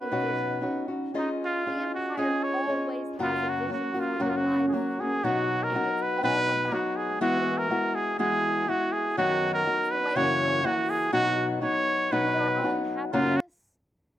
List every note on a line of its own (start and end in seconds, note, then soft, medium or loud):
0.00 0.11 B3 soft
0.00 0.11 C#4 medium
0.00 0.11 D#4 soft
0.00 0.11 F#4 medium
0.00 0.86 B4 medium
0.11 0.63 B2 medium
0.11 0.60 B3 medium
0.11 0.62 C#4 medium
0.11 0.61 D#4 medium
0.11 0.62 F#4 medium
0.61 0.89 B3 soft
0.61 0.88 C#4 medium
0.61 0.88 D#4 soft
0.61 0.87 F#4 soft
0.88 1.13 C#4 soft
0.88 1.14 D#4 soft
0.88 1.14 F#4 soft
1.14 1.66 C#4 medium
1.14 1.66 F4 medium
1.14 1.66 G#4 medium
1.14 1.66 D#5 medium
1.18 1.29 D#4 medium
1.45 1.91 F4 medium
1.66 2.17 C#4 soft
1.66 2.17 F4 soft
1.66 2.17 G#4 soft
1.66 2.18 D#5 soft
1.94 2.17 F#4 medium
2.17 2.67 C#4 medium
2.17 2.67 F4 medium
2.17 2.45 G#4 medium
2.17 2.68 G#4 medium
2.17 2.68 D#5 medium
2.43 2.94 C#5 medium
2.68 3.19 C#4 soft
2.68 3.19 F4 soft
2.68 3.19 G#4 soft
2.68 3.20 D#5 soft
3.19 3.70 F#2 medium
3.19 3.70 C#3 medium
3.19 3.68 F#3 medium
3.19 3.68 A#3 medium
3.19 3.68 C#4 medium
3.19 3.51 F4 medium
3.19 3.69 F#4 medium
3.49 3.72 F#4 medium
3.68 3.95 F#3 soft
3.68 3.95 A#3 soft
3.68 3.94 C#4 medium
3.68 3.93 F#4 soft
3.73 4.02 F#4 medium
3.94 4.19 F#3 soft
3.94 4.19 A#3 soft
3.94 4.18 C#4 soft
3.94 4.19 F#4 soft
4.00 4.24 F4 medium
4.20 4.72 F#2 medium
4.20 4.72 C#3 medium
4.20 4.72 F#3 medium
4.20 4.72 A#3 medium
4.20 4.72 C#4 medium
4.20 4.74 F#4 medium
4.20 4.31 F#4 medium
4.29 4.38 F4 medium
4.37 4.67 F#4 medium
4.69 4.99 F#3 medium
4.69 4.75 G#4 soft
4.74 4.99 A#3 soft
4.74 5.00 C#4 medium
4.74 5.02 F#4 medium
4.74 4.98 F#4 medium
5.00 5.23 F#3 soft
5.00 5.24 A#3 soft
5.00 5.24 C#4 soft
5.00 5.23 F#4 soft
5.00 5.25 G#4 medium
5.23 5.74 B2 medium
5.23 5.73 F#3 medium
5.23 5.74 B3 medium
5.23 5.74 D#4 medium
5.23 5.65 F#4 medium
5.23 5.75 F#4 medium
5.63 6.04 A#4 medium
5.74 6.23 F#3 medium
5.74 6.23 B3 medium
5.74 6.22 D#4 soft
5.74 6.24 F#4 medium
6.02 6.24 B4 medium
6.23 6.72 B2 medium
6.23 6.71 F#3 medium
6.23 6.72 B3 medium
6.23 6.71 D#4 medium
6.23 6.73 F#4 medium
6.23 6.75 B4 loud
6.71 7.21 F#3 medium
6.71 7.21 B3 medium
6.71 7.21 D#4 soft
6.71 7.21 F#4 medium
6.71 6.98 F#4 medium
6.97 7.21 G#4 medium
7.21 7.70 E3 medium
7.21 7.68 G#3 medium
7.21 7.70 B3 medium
7.21 7.69 E4 medium
7.21 7.59 F#4 medium
7.21 7.71 F#4 medium
7.58 7.96 A#4 medium
7.69 8.18 G#3 soft
7.69 8.19 B3 soft
7.69 8.18 E4 medium
7.69 8.20 F#4 medium
7.95 8.18 G#4 medium
8.18 8.68 E3 medium
8.18 8.67 G#3 medium
8.18 8.67 B3 medium
8.18 8.68 E4 medium
8.18 8.69 F#4 medium
8.18 8.70 G#4 medium
8.68 9.18 G#3 soft
8.68 9.17 B3 soft
8.68 9.18 E4 medium
8.68 8.94 F#4 medium
8.68 9.18 F#4 medium
8.92 9.17 G#4 medium
9.17 9.67 F#2 medium
9.17 9.67 D#3 medium
9.17 9.65 F#3 medium
9.17 9.66 B3 medium
9.17 9.66 D#4 medium
9.17 9.53 F#4 loud
9.17 9.67 F#4 medium
9.54 9.92 A#4 loud
9.66 10.16 F#3 soft
9.66 10.16 B3 medium
9.66 10.16 D#4 medium
9.66 10.16 F#4 soft
9.91 10.18 B4 loud
10.16 10.65 F#2 medium
10.16 10.65 C#3 medium
10.16 10.62 E3 medium
10.16 10.63 A#3 medium
10.16 10.63 E4 medium
10.16 10.64 F#4 medium
10.16 10.67 C#5 loud
10.63 11.12 E3 soft
10.63 11.12 A#3 soft
10.63 11.13 E4 medium
10.63 11.13 F#4 medium
10.63 10.91 F#4 loud
10.90 11.12 G#4 medium
11.13 11.62 B2 medium
11.13 11.61 F#3 medium
11.13 11.61 B3 medium
11.13 11.61 D#4 medium
11.13 11.48 F#4 loud
11.13 11.63 F#4 medium
11.61 12.12 F#3 medium
11.61 12.11 B3 medium
11.61 12.12 D#4 medium
11.61 12.12 F#4 medium
11.61 12.13 C#5 loud
12.11 12.62 B2 medium
12.11 12.63 F#3 medium
12.11 12.62 B3 medium
12.11 12.62 D#4 medium
12.11 12.64 F#4 medium
12.11 12.88 B4 medium
12.63 13.13 F#3 soft
12.63 13.12 B3 medium
12.63 13.13 D#4 soft
12.63 13.13 F#4 medium
13.12 13.40 F#2 medium
13.12 13.40 C#3 medium
13.12 13.40 F#3 medium
13.12 13.40 A#3 medium
13.12 13.40 C#4 medium
13.12 13.38 F4 medium
13.12 13.40 F#4 medium
13.37 13.40 F#4 medium